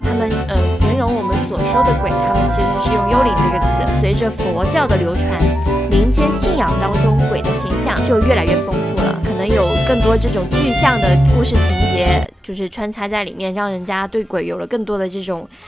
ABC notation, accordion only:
X:1
M:4/4
L:1/8
Q:"Swing" 1/4=235
K:Dmix
V:1 name="Accordion"
f a f z3 c'2 | g b g z [GBdg] [B=fgb]2 [GBdg] | [=FBd=f]2 [GBdg] [Bfgb]2 [GBdg] [FBdf]2 | [B^e^gb] [dgbd']2 [Begb] [^Gdeg]3 z |
z3 ^c d =c d f | g f a _b =b z3 | ^c' e g b c' b a ^g | f e d ^c ^d =c d e |
d4 z4 | z8 | z8 | z8 |]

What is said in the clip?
他们呃形容我们所说的鬼，他们其实是用幽灵这个词。随着佛教的流传，民间信仰当中鬼的形象就越来越丰富了，可能有更多这种具象的故事情节，就是穿插在里面，让人家对鬼有了更多的这种。